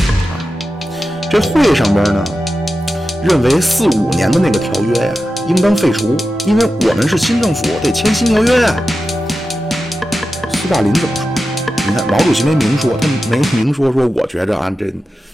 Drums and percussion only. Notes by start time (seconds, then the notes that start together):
0.09 cross-stick, mid tom
0.19 closed hi-hat
0.40 closed hi-hat
0.61 closed hi-hat
0.81 closed hi-hat
1.02 closed hi-hat
1.23 closed hi-hat
1.43 closed hi-hat
1.64 closed hi-hat
1.85 closed hi-hat
2.06 closed hi-hat
2.26 closed hi-hat
2.47 closed hi-hat
2.68 closed hi-hat
2.88 closed hi-hat
3.09 closed hi-hat
3.30 closed hi-hat
3.50 closed hi-hat
3.71 closed hi-hat
3.92 closed hi-hat
4.12 closed hi-hat
4.33 closed hi-hat
4.54 closed hi-hat
4.75 closed hi-hat
4.95 closed hi-hat
5.16 closed hi-hat
5.37 closed hi-hat
5.57 closed hi-hat
5.78 closed hi-hat
5.99 closed hi-hat
6.19 closed hi-hat
6.40 closed hi-hat
6.61 closed hi-hat
6.81 snare, closed hi-hat
6.92 cross-stick
7.02 closed hi-hat
7.12 cross-stick
7.23 snare, closed hi-hat
7.43 closed hi-hat
7.64 snare, closed hi-hat
7.85 closed hi-hat
8.05 snare, closed hi-hat
8.26 closed hi-hat
8.37 cross-stick
8.47 snare, closed hi-hat
8.57 cross-stick
8.68 closed hi-hat
8.78 cross-stick
8.88 snare, closed hi-hat
9.09 closed hi-hat
9.30 snare, closed hi-hat
9.50 closed hi-hat
9.71 snare, closed hi-hat
9.92 closed hi-hat
10.02 cross-stick
10.12 snare, closed hi-hat
10.23 cross-stick
10.33 closed hi-hat
10.44 cross-stick
10.54 snare, closed hi-hat
10.74 closed hi-hat
10.95 snare, closed hi-hat
11.16 closed hi-hat
11.37 snare, closed hi-hat
11.57 closed hi-hat
11.68 cross-stick
11.78 snare, closed hi-hat
11.88 cross-stick
11.99 closed hi-hat
12.09 cross-stick
12.19 snare, closed hi-hat
12.40 closed hi-hat
12.61 snare, closed hi-hat
12.81 closed hi-hat
13.02 snare, closed hi-hat
13.23 closed hi-hat
13.33 cross-stick
13.43 snare, closed hi-hat